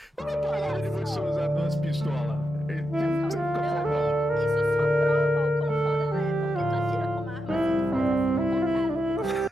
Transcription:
0.19 harp D2
0.66 harp A2
1.12 harp D3
1.56 harp F3
2.01 harp A3
2.90 alto saxophone E4
3.30 alto saxophone G4
3.36 alto saxophone F4
3.85 harp D2, alto saxophone A4
4.30 harp A2, alto saxophone A#4
4.79 harp D3
5.62 alto saxophone A#4
5.68 harp A3, alto saxophone A4
6.06 alto saxophone A4
6.12 harp F3, alto saxophone G4
6.56 harp A2, alto saxophone F4
7.48 harp C2, alto saxophone E4
7.93 harp G2, alto saxophone C4
8.37 harp C3, alto saxophone E4
8.62 alto saxophone E4 F4
8.90 alto saxophone D4
8.96 alto saxophone E4
9.17 alto saxophone A4
9.23 harp C2, alto saxophone G4

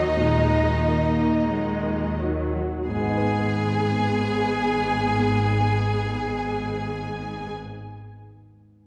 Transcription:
Already playing: grand piano D#2 F#3 A#3 D#4 F4, double bass section D#2, harp D#3, cello section D#3, viola section F#3, cello D#4, french horn section D#4, violin section D#5, flute section D#5
0.15 grand piano A#2, viola section G#3
0.49 grand piano D#4
0.80 viola section A#3, grand piano F4
1.16 grand piano D#4
1.48 grand piano F#3, viola section G#3
1.83 grand piano A#3
2.18 viola section F#3, grand piano D#4
2.53 grand piano F#3
2.88 double bass section G#1, grand piano G#2, cello section G#2, harp G#2, french horn section G#3, viola section B3 G#4, cello G#4, flute section G#5, violin section G#5
2.95 grand piano G#3, harp G#3
3.02 grand piano B3, harp B3
3.09 grand piano D#4, harp D#4
3.16 grand piano B4, harp B4

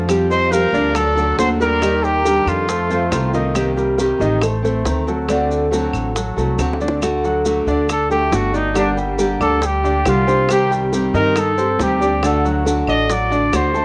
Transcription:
Already playing: upright bass F2, grand piano F3 F4 F5
0.08 nylon-string guitar F3 G3 C4 G4, high bongo, claves, maracas
0.30 grand piano C4 C5, trumpet C5, violin section D#5, high bongo, maracas
0.52 nylon-string guitar F3 G3 C4 G4, trumpet A#4, violin section F5, high bongo, maracas
0.73 upright bass D2, grand piano D3 D4 D5, high bongo, maracas
0.94 grand piano F#3 F#4 A4, trumpet A4, violin section D5, muted nylon-string guitar stroke, high bongo, claves, maracas
1.15 grand piano F#3 F#4 A4, nylon-string guitar A3 D4 F#4, maracas
1.37 upright bass D#2, nylon-string guitar D3 A3 D4 F#4, trumpet C5, violin section F#5, high bongo, low bongo, maracas
1.60 grand piano G3 G4 A#4, nylon-string guitar A3 D4 F#4, trumpet A#4, violin section D5, high bongo, maracas
1.81 nylon-string guitar D#3 G3 G4, grand piano D#3 D#5, high bongo, claves, maracas
2.03 trumpet G4, violin section A#4, high bongo, maracas
2.25 nylon-string guitar D#3 G3 D4 G4, grand piano G3 G4 A#4, high bongo, maracas
2.46 upright bass F2, trumpet F4, violin section A4, claves, maracas
2.68 grand piano A3 A4 C5, muted nylon-string guitar stroke, high bongo, maracas
2.90 grand piano A3 A4 C5, nylon-string guitar A3 C4 F4, high bongo, maracas
3.11 upright bass C2, nylon-string guitar C3 D#3 A3 C4 F4, high bongo, low bongo, claves, maracas
3.33 grand piano D#3 D#4 D#5, nylon-string guitar A3 C4 F4, high bongo, maracas
3.54 nylon-string guitar C3 D#3 A#3 C4 G4, high bongo, claves, maracas
3.77 grand piano G3 G4 A#4, high bongo, maracas
3.98 nylon-string guitar C3 D#3 A#3 C4 G4, high bongo, maracas
4.20 upright bass A1, grand piano D#3 D#4 D#5, high bongo, maracas
4.42 grand piano A3 A4 C5, muted nylon-string guitar stroke, high bongo, claves, maracas
4.63 grand piano A3 A4 C5, nylon-string guitar A3 C4, maracas
4.85 upright bass D2, nylon-string guitar D#3 A3 C4, high bongo, low bongo, maracas
5.07 grand piano F#3 F#4 A4, nylon-string guitar A3 C4, high bongo, maracas
5.28 nylon-string guitar D3 A3 C4 F#4, grand piano D3 D4 D5, high bongo, claves, maracas
5.50 high bongo, maracas
5.71 nylon-string guitar D3 A3 C4 F#4, grand piano F#3 F#4 A4, high bongo, maracas
5.93 upright bass A1, claves, maracas
6.15 grand piano F#3 F#4 A4, muted nylon-string guitar stroke, high bongo, maracas
6.36 upright bass C2, grand piano F#3 F#4 A4, nylon-string guitar A3 C4 F#4, high bongo, maracas
6.58 upright bass D2, nylon-string guitar D3 A3 C4 F#4, high bongo, claves, maracas
6.73 high bongo
6.80 grand piano D3 D4 D5, nylon-string guitar A3 C4 F#4, maracas
6.88 low bongo
7.01 nylon-string guitar D3 A3 D4 F#4, high bongo, claves, maracas
7.24 grand piano F#3 F#4 F#5, high bongo, maracas
7.45 nylon-string guitar D3 A3 D4 F#4, high bongo, maracas
7.66 upright bass D2, grand piano D3 D4 D5, high bongo, maracas
7.89 trumpet A4, muted nylon-string guitar stroke, high bongo, claves, maracas
8.10 grand piano A3 A4 A5, nylon-string guitar A3 D4 F#4, trumpet G4, maracas
8.31 upright bass G1, nylon-string guitar D3 A3 D4 F#4, trumpet F#4, high bongo, low bongo, maracas
8.54 nylon-string guitar A3 D4 F#4, grand piano D4 D5 D6, trumpet D#4, high bongo, maracas
8.74 nylon-string guitar D3 G3 A#3 D4 G4, grand piano D3 D4 D5, trumpet D4, high bongo, claves, maracas
8.97 grand piano G3 G4 G5, high bongo, maracas
9.18 nylon-string guitar D3 G3 A#3 D4 G4, high bongo, maracas
9.40 upright bass D2, grand piano D4 D5 D6, trumpet A4, claves, maracas
9.61 grand piano G3 G4 G5, muted nylon-string guitar stroke, high bongo, maracas
9.66 trumpet G4
9.83 grand piano D3 D4 D5, nylon-string guitar A#3 D4 G4, high bongo, maracas
10.05 upright bass C2, nylon-string guitar D3 G3 A#3 D4 G4, trumpet F4, high bongo, low bongo, claves, maracas
10.27 nylon-string guitar A#3 D4 G4, grand piano C4 C5 C6, high bongo, maracas
10.48 nylon-string guitar C3 D#3 G3 C4 G4, trumpet G4, high bongo, claves, maracas
10.71 grand piano G3 G4 G5, high bongo, maracas
10.92 nylon-string guitar C3 D#3 G3 C4 G4, high bongo, maracas
11.14 upright bass G2, grand piano D#3 D#4 D#5, trumpet A#4, high bongo, maracas
11.36 trumpet A4, muted nylon-string guitar stroke, high bongo, claves, maracas
11.58 nylon-string guitar G3 C4 G4, grand piano C4 C5 C6, maracas
11.79 upright bass D2, nylon-string guitar C3 D#3 G3 C4 G4, trumpet G4, high bongo, low bongo, maracas
12.01 nylon-string guitar G3 C4 G4, grand piano D4 D5 D6, high bongo, maracas
12.23 nylon-string guitar D3 A3 D4 F#4, grand piano D3 D4 D5, trumpet A4, high bongo, claves, maracas
12.45 grand piano F#3 F#4 F#5, high bongo, maracas
12.65 nylon-string guitar D3 A3 D4 F#4, high bongo, maracas
12.87 upright bass A1, grand piano D4 D5 D6, trumpet D#5, claves, maracas
13.09 grand piano F#3 F#4 F#5, trumpet D5, muted nylon-string guitar stroke, high bongo, maracas
13.30 grand piano D3 D4 D5, nylon-string guitar A3 D4 F#4, high bongo, maracas
13.52 upright bass D2, nylon-string guitar D3 A3 D4 F#4, trumpet C5, high bongo, low bongo, claves, maracas
13.74 grand piano A3 A4 A5, nylon-string guitar A3 D4 F#4, high bongo, maracas

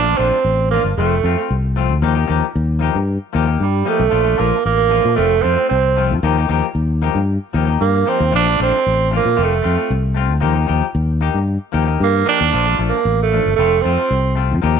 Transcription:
Already playing: fingered electric bass A#1, tenor saxophone D4
0.06 clean electric guitar A3 D4 F4
0.17 fingered electric bass A#1, clean electric guitar F3 A3 D4 F4, tenor saxophone C4
0.44 fingered electric bass A1
0.71 clean electric guitar F3 D4 F4, tenor saxophone A#3
0.84 fingered electric bass G1
0.97 fingered electric bass F1, clean electric guitar F3 A3 C4 F4, tenor saxophone A3
1.24 fingered electric bass F2, clean electric guitar F3 A3 C4 F4
1.38 clean electric guitar C4 F4, muted clean electric guitar stroke
1.50 fingered electric bass C2
1.76 clean electric guitar F3 A3 C4 F4
1.91 fingered electric bass D2
2.02 fingered electric bass D#2, clean electric guitar F3 A#3 D#4 G4
2.15 clean electric guitar A#3 D#4 G4
2.27 fingered electric bass D#2, clean electric guitar F3 A#3 D#4 G4
2.55 fingered electric bass D#2
2.79 clean electric guitar F3 A#3 D#4 G4
2.95 fingered electric bass G2
3.33 fingered electric bass D#2, clean electric guitar F3 A#3 D#4 G4
3.47 clean electric guitar A#3 D#4
3.60 fingered electric bass G2, tenor saxophone G3
3.85 clean electric guitar F3 A#3 D#4 G4, tenor saxophone A3
3.99 fingered electric bass B1
4.10 fingered electric bass A#1, clean electric guitar F3 A3 D4 F4
4.24 clean electric guitar A3 D4 F4
4.38 fingered electric bass A#1, clean electric guitar F3 A3 D4 F4, tenor saxophone A#3
4.65 fingered electric bass A1, tenor saxophone A#3
4.89 clean electric guitar F3 A3 D4 F4
5.05 fingered electric bass A#2
5.15 fingered electric bass F1, clean electric guitar F3 A3 C4 F4, tenor saxophone A3
5.42 fingered electric bass F2, clean electric guitar F3 A3 C4 F4, tenor saxophone C4
5.57 clean electric guitar A3 C4 F4
5.69 fingered electric bass C2, tenor saxophone C4
5.97 clean electric guitar F3 A3 C4 F4
6.11 fingered electric bass F2
6.23 fingered electric bass D#2, clean electric guitar F3 A#3 D#4 G4
6.38 clean electric guitar A#3 D#4 G4
6.49 fingered electric bass D#2, clean electric guitar F3 A#3 D#4 G4
6.75 fingered electric bass D#2
7.02 clean electric guitar F3 A#3 D#4 G4
7.15 fingered electric bass G2
7.53 fingered electric bass D#2, clean electric guitar F3 A#3 D#4 G4
7.65 clean electric guitar A#3 D#4 G4
7.80 fingered electric bass G2, tenor saxophone A#3
8.05 clean electric guitar F3 A#3 D#4 G4, tenor saxophone C4
8.20 fingered electric bass D#2
8.31 fingered electric bass A#1, clean electric guitar F3 A3 D4 F4
8.36 tenor saxophone D4
8.46 clean electric guitar A3 D4 F4
8.59 fingered electric bass A#1, clean electric guitar F3 A3 D4 F4, tenor saxophone C4
8.86 fingered electric bass A1
9.11 clean electric guitar F3 A3 D4 F4
9.16 tenor saxophone A#3
9.25 fingered electric bass A#2
9.36 fingered electric bass F1, clean electric guitar A3 C4 F4
9.44 tenor saxophone A3
9.62 fingered electric bass F2, clean electric guitar A3 C4 F4
9.75 clean electric guitar C4 F4
9.90 fingered electric bass C2
10.14 clean electric guitar A3 C4 F4
10.31 fingered electric bass D2
10.40 fingered electric bass D#2, clean electric guitar F3 A#3 D#4 G4
10.53 clean electric guitar A#3 D#4 G4
10.67 fingered electric bass D#2, clean electric guitar F3 D#4 G4
10.95 fingered electric bass D#2
11.21 clean electric guitar A#3 D#4 G4, muted clean electric guitar stroke
11.34 fingered electric bass G2
11.72 fingered electric bass D#2, clean electric guitar F3 A#3 D#4 G4
11.85 clean electric guitar A#3 D#4 G4
12.00 fingered electric bass G2, tenor saxophone A#3
12.25 clean electric guitar F3 A#3 D#4 G4, tenor saxophone D4
12.41 fingered electric bass D#2
12.52 fingered electric bass A#1, clean electric guitar F3 A3 D4 F4
12.66 clean electric guitar A3 D4 F4
12.78 fingered electric bass A#1, clean electric guitar F3 A3 D4
12.88 tenor saxophone A#3
13.05 fingered electric bass A1
13.22 tenor saxophone A3
13.32 clean electric guitar F3 A3 D4, muted clean electric guitar stroke
13.46 fingered electric bass G1
13.56 fingered electric bass F1, tenor saxophone A3, clean electric guitar A3 C4 F4
13.81 fingered electric bass F2, clean electric guitar A3, tenor saxophone C4
13.85 clean electric guitar C4 F4
13.97 clean electric guitar C4 F4
14.10 fingered electric bass C2
14.35 clean electric guitar A3 C4 F4
14.51 fingered electric bass F2
14.62 fingered electric bass D#2, clean electric guitar F3 A#3 D#4 G4
14.77 clean electric guitar G4

